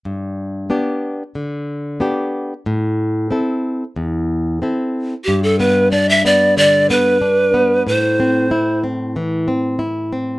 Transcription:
<<
  \new Staff \with { instrumentName = "Pan flute" } { \time 4/4 \key g \mixolydian \tempo 4 = 92 r1 | r1 | g'16 a'16 b'8 d''16 e''16 d''8 d''8 b'4. | c''4. r2 r8 | }
  \new Staff \with { instrumentName = "Nylon-string guitar" } { \time 4/4 \key g \mixolydian g,4 <b d' g'>4 d4 <b d' g'>4 | a,4 <c' e' a'>4 e,4 <c' e' a'>4 | g,8 b8 d'8 b8 d8 b8 d'8 b8 | a,8 c'8 e'8 c'8 e8 c'8 e'8 c'8 | }
>>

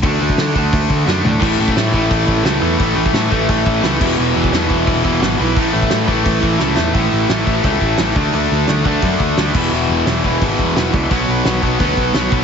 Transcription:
<<
  \new Staff \with { instrumentName = "Distorted electric guitar" } { \clef bass \time 4/4 \key e \mixolydian \tempo 4 = 174 <d a d'>4. <d a d'>4. <d a d'>4 | <a, e a>4. <a, e a>4. <a, e a>4 | <a, e a>4. <a, e a>4. <a, e a>8 <e, b, e>8~ | <e, b, e>4 <e, b, e>4. <e, b, e>4 r8 |
<a, e a>4. <a, e a>4. <a, e a>4 | <a, e a>4 <a, e a>8 <a, e a>8 <a, e a>4 <a, e a>8 <d a d'>8 | <d a d'>4 <d a d'>8 <d a d'>8 <d a d'>4 <d a d'>8 <e, b, e>8 | <e, b, e>4 <e, b, e>8 <e, b, e>8 <e, b, e>4 <e, b, e>8 <e, b, e>8 |
<b, fis b>4 <b, fis b>8 <b, fis b>8 <b, fis b>4 <b, fis b>8 <b, fis b>8 | }
  \new Staff \with { instrumentName = "Distorted electric guitar" } { \clef bass \time 4/4 \key e \mixolydian r1 | <a, e a>8 <a, e a>8 <a, e a>8 <a, e a>8 <a, e a>8 <a, e a>8 <a, e a>8 <a, e a>8 | <a, e a>8 <a, e a>8 <a, e a>8 <a, e a>8 <a, e a>8 <a, e a>8 <a, e a>8 <e, b, e>8 | <e, b, e>8 <e, b, e>8 <e, b, e>8 <e, b, e>8 <e, b, e>8 <e, b, e>8 <e, b, e>8 <e, b, e>8 |
<a, e a>8 <a, e a>8 <a, e a>8 <a, e a>8 <a, e a>8 <a, e a>8 <a, e a>8 <a, e a>8 | <a, e a>2 <a, e a>4. <d a d'>8~ | <d a d'>4. <d a d'>2 <e, b, e>8~ | <e, b, e>4. <e, b, e>2 r8 |
<b, fis b>2 <b, fis b>2 | }
  \new Staff \with { instrumentName = "Picked electric bass" } { \clef bass \time 4/4 \key e \mixolydian d,8 d,8 d8 d,8 d,8 d,8 fis,8 a,8 | a,,8 a,,8 a,8 a,,8 a,,8 a,,8 cis,8 e,8 | a,,8 a,,8 a,8 a,,8 a,,8 a,,8 cis,8 e,,8 | e,,8 e,,8 e,8 e,,8 e,,8 e,,8 gis,,8 b,,8 |
a,,8 a,,8 a,8 a,,8 a,,8 a,,8 cis,8 e,8 | a,,8 a,,8 a,,8 a,,8 cis,8 a,,8 a,,8 d,8 | d,8 d,8 d,8 d,8 fis,8 d,8 d,8 e,,8 | e,,8 e,,8 e,,8 e,,8 gis,,8 e,,8 e,,8 cis,8 |
b,,8 b,,8 b,,8 b,,8 d,8 b,,8 b,,8 b,,8 | }
  \new DrumStaff \with { instrumentName = "Drums" } \drummode { \time 4/4 <hho bd>8. bd16 <hho sn>8 bd8 <hho bd>8 bd8 sn8 tomfh8 | <cymc bd>8. bd16 <hho sn>8 bd8 <hho bd>8 bd8 <hho sn>4 | <hho bd>8. bd16 <hho sn>8 bd8 <hho bd>8 bd8 <hho sn>8 <cymc bd>8 | r8. bd16 <hho sn>8 bd8 <hho bd>8 bd8 <hho sn>4 |
<hho bd>8. bd16 <hho sn>8 bd8 <hho bd>8 bd8 sn8 sn8 | <hho bd>4 <hho sn>8 bd8 <hho bd>8 bd8 <hho sn>8 bd8 | hho4 <hho sn>8 bd8 <hho bd>8 bd8 <hho sn>8 <cymc bd>8 | r4 <hho sn>8 bd8 <hho bd>8 bd8 <hho sn>8 bd8 |
<hho bd>4 <hho sn>8 bd8 <hho bd>8 bd8 <hho sn>8 bd8 | }
>>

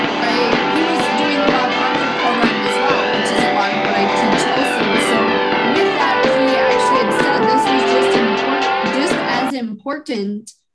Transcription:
<<
  \new Staff \with { instrumentName = "Harmonium" } { \time 4/4 \key g \major \tempo 4 = 126 << { <d' a''>1~ | <d' a''>1~ | <d' a''>1 | <g' a''>1~ |
<g' a''>1 | } \\ { <b' g''>1~ | <b' g''>1~ | <b' g''>1 | <a' d''>1 |
<c'' f''>1 | } >> }
  \new Staff \with { instrumentName = "Analog synth lead" } { \time 4/4 \key g \major r1 | r1 | r1 | g'8 b'8 c''4 b'8 c''8 b'8 a'8 |
g'2 r2 | }
  \new Staff \with { instrumentName = "Overdriven electric guitar" } { \clef bass \time 4/4 \key g \major <g, g b d'>8 d8 g8 b8 d'8 g8 b8 g8 | g,8 d8 g8 b8 d'8 g8 b8 g8 | g,8 d8 g8 b8 d'8 g8 b8 g8 | <d, a, d g>1 |
<f, c f g c' f'>1 | }
  \new Staff \with { instrumentName = "Fingered electric bass" } { \clef bass \time 4/4 \key g \major d,,2 d,,8. d,,8 r16 d,,16 r16 | d,,8 r4. d,,8 d,16 d,,8 r8 d,16 | d,,2 d,,8. d,,8 r16 d,,16 r16 | d,,8 r2 r16 d,,8. c,16 r16 |
f,,2 r4 a,,8. g,,16 | }
  \new DrumStaff \with { instrumentName = "Drums" } \drummode { \time 4/4 <hho bd>8 hho8 <hho sn>8 <hho bd>8 <hho bd>8 <hho bd>8 <hho sn>8 hho8 | <hho bd>8 hho16 sn16 <hho sn>16 sn16 <hho bd>8 <hho bd>8 <hho bd>8 <hho sn>8 hho8 | <hho bd>8 hho8 <hho sn>16 sn16 <hho bd>8 <bd sn>16 sn8 tommh16 toml8 tomfh16 tomfh16 | <hh bd>8 hh8 <hh sn>8 hh8 hh8 <hh bd>8 <hh sn>8 <hh bd>8 |
<hh bd>8 hh8 <hh sn>8 hh8 hh8 <hh bd sn>8 <hh sn>8 <hh bd>8 | }
>>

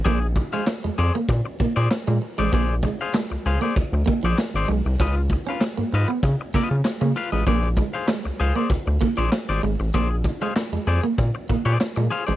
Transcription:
<<
  \new Staff \with { instrumentName = "Clean electric guitar" } { \time 4/4 \key bes \mixolydian \tempo 4 = 97 <aes' c'' d''>16 r8 <aes' c'' f''>16 r8 <aes' c'' d''>16 r4 <aes' c'' d''>16 r8. <aes' c'' d''>16 | <aes' c'' d''>16 r8 <aes' c'' f''>16 r8 <aes' c'' f''>16 <aes' c'' d''>16 r8. <aes' c'' d''>16 r16 <aes' c'' d''>16 r8 | <f' ces'' ees''>16 r8 <f' ces'' f''>16 r8 <f' ces'' ees''>16 r8. <f' ces'' ees''>16 r8. <f' ces'' f''>16 <f' ces'' ees''>16 | <aes' c'' d''>16 r8 <aes' c'' f''>16 r8 <aes' c'' f''>16 <aes' c'' d''>16 r8. <aes' c'' d''>16 r16 <aes' c'' d''>16 r8 |
<aes' c'' d''>16 r8 <aes' c'' f''>16 r8 <aes' c'' d''>16 r4 <aes' c'' d''>16 r8 <aes' c'' f''>16 <aes' c'' d''>16 | }
  \new Staff \with { instrumentName = "Clean electric guitar" } { \time 4/4 \key bes \mixolydian bes16 r8 aes16 r16 aes16 r16 bes16 r8 bes16 r8 aes16 r16 aes16 | bes16 r16 aes16 r16 aes16 r8 bes16 r8 bes16 f16 r8 aes16 r16 | des'16 r8 des'16 r16 bes16 r16 ces'16 r8 bes16 r8 bes16 r16 aes16 | bes16 r16 aes16 r16 aes16 r8 bes16 r8 bes16 f16 r8 aes16 r16 |
bes16 r8 aes16 r16 aes16 r16 bes16 r8 bes16 r8 aes16 r16 aes16 | }
  \new Staff \with { instrumentName = "Analog synth bass" } { \clef bass \time 4/4 \key bes \mixolydian bes,,8. r8 f,16 f,16 r16 bes,16 r16 bes,16 bes,16 r16 bes,16 r16 a,,16 | bes,,8. r8 des,16 des,16 r16 d,16 d,16 r16 bes,,16 r16 aes,,16 ces,16 c,16 | des,8. r8 aes,16 aes,16 r16 des16 r16 des16 des16 r16 des16 r16 a,,16 | bes,,8. r8 des,16 des,16 r16 d,16 d,16 r16 bes,,16 r16 aes,,16 aes,,16 a,,16 |
bes,,8. r8 f,16 f,16 r16 bes,16 r16 bes,16 bes,16 r16 bes,16 r16 a,,16 | }
  \new DrumStaff \with { instrumentName = "Drums" } \drummode { \time 4/4 <hh bd>8 <hh bd>16 hh16 <hc hh sn>8 hh8 <hh bd>8 <hh bd>8 <hc hh sn>8 hho16 hh16 | <hh bd>8 <hh bd>16 hh16 <hc hh sn>8 hh8 <hh bd>8 <hh bd>8 <hc hh sn>8 hho8 | <hh bd>8 <hh bd>16 hh16 <hc hh sn>8 hh8 <hh bd>8 <hh bd>8 <hc hh sn>8 hho16 hh16 | <hh bd>8 <hh bd>16 hh16 <hc hh sn>8 hh8 <hh bd>8 <hh bd>8 <hc hh sn>8 hho16 hh16 |
<hh bd>8 <hh bd>16 hh16 <hc hh sn>8 hh8 <hh bd>8 <hh bd>8 <hc hh sn>8 hho16 hh16 | }
>>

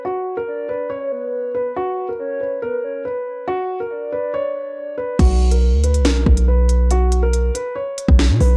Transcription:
<<
  \new Staff \with { instrumentName = "Soft synth lead" } { \time 4/4 \key b \minor \tempo 4 = 140 r4 d''4 cis''8 b'4. | r4 cis''4 b'8 cis''8 r4 | r4 d''2. | r1 |
r1 | }
  \new Staff \with { instrumentName = "Grand piano" } { \time 4/4 \key b \minor fis'8. ais'8. b'8 cis''4. b'8 | fis'8. ais'8. b'8 ais'4 b'4 | fis'8. ais'8. b'8 cis''4. b'8 | fis'8. ais'8. b'8 ais'4 b'4 |
fis'8. ais'8. b'8 cis''4. b'8 | }
  \new Staff \with { instrumentName = "808-style bass" } { \clef bass \time 4/4 \key b \minor r1 | r1 | r1 | b,,4~ b,,16 d,8~ d,32 b,,8~ b,,32 b,,4.~ |
b,,4. r4 r16 b,,8 b,16 b,,8 | }
  \new DrumStaff \with { instrumentName = "Drums" } \drummode { \time 4/4 r4 r4 r4 r4 | r4 r4 r4 r4 | r4 r4 r4 r4 | <cymc hh bd>8. hh16 r8 hh16 hh16 <hh sn>8 bd16 hh16 r8 hh8 |
hh8 hh8 hh8 hh8 r8 hh16 bd16 sn8 hho8 | }
>>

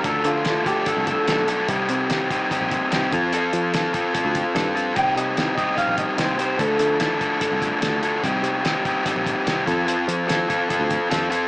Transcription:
<<
  \new Staff \with { instrumentName = "Clean electric guitar" } { \time 4/4 \key c \dorian \tempo 4 = 147 a'8 f'4 g'8 a'8 a'4 r8 | r1 | r1 | g''8 ees''4 ees''8 f''8 ees''8 c''8 c''8 |
a'4. r2 r8 | r1 | r1 | }
  \new Staff \with { instrumentName = "Overdriven electric guitar" } { \time 4/4 \key c \dorian <f a d' a'>4 <f a d' a'>8 <f a d' a'>8 <f a d' a'>4 <f a d' a'>8 <f a d' a'>8 | <g c' ees' g'>4 <g c' ees' g'>8 <g c' ees' g'>8 <g c' ees' g'>4 <g c' ees' g'>8 <f c' f' a'>8 | <f c' f' a'>4 <f c' f' a'>8 <f c' f' a'>8 <f c' f' a'>4 <f c' f' a'>8 <f c' f' a'>8 | <g c' ees' g'>4 <g c' ees' g'>8 <g c' ees' g'>8 <g c' ees' g'>4 <g c' ees' g'>8 <g c' ees' g'>8 |
<f a d' a'>4 <f a d' a'>8 <f a d' a'>8 <f a d' a'>4 <f a d' a'>8 <f a d' a'>8 | <g c' ees' g'>4 <g c' ees' g'>8 <g c' ees' g'>8 <g c' ees' g'>4 <g c' ees' g'>8 <f c' f' a'>8 | <f c' f' a'>4 <f c' f' a'>8 <f c' f' a'>8 <f c' f' a'>4 <f c' f' a'>8 <f c' f' a'>8 | }
  \new Staff \with { instrumentName = "Picked electric bass" } { \clef bass \time 4/4 \key c \dorian d,8 d4.~ d16 c,8 r16 b,,4 | c,8 c4.~ c16 bes,,8 r16 c,8 f,8~ | f,8 f4.~ f16 d,8 r16 g,4 | c,8 c4.~ c16 bes,,8 r16 c,4 |
d,8 d4.~ d16 c,8 r16 d,4 | c,8 c4.~ c16 bes,,8 r16 c,8 f,8~ | f,8 f4.~ f16 d,8 r16 f,4 | }
  \new DrumStaff \with { instrumentName = "Drums" } \drummode { \time 4/4 <hh bd>8 hh8 <hh sn>8 <hh bd>8 <hh bd>8 <hh bd>8 <hh sn>8 hh8 | <hh bd>8 hh8 <hh sn>8 <hh bd>8 <hh bd>8 <hh bd>8 <hh sn>8 <hh bd>8 | hh8 hh8 <hh sn>8 <hh bd>8 <hh bd>8 <hh bd>8 <hh sn>8 hh8 | <hh bd>8 hh8 <hh sn>8 <hh bd>8 <hh bd>8 <hh bd>8 <hh sn>8 hh8 |
<hh bd>8 hh8 <hh sn>8 <hh bd>8 <hh bd>8 <hh bd>8 <hh sn>8 hh8 | <hh bd>8 hh8 <hh sn>8 <hh bd>8 <hh bd>8 <hh bd>8 <hh sn>8 <hh bd>8 | hh8 hh8 <hh sn>8 <hh bd>8 <hh bd>8 <hh bd>8 <hh sn>8 hh8 | }
>>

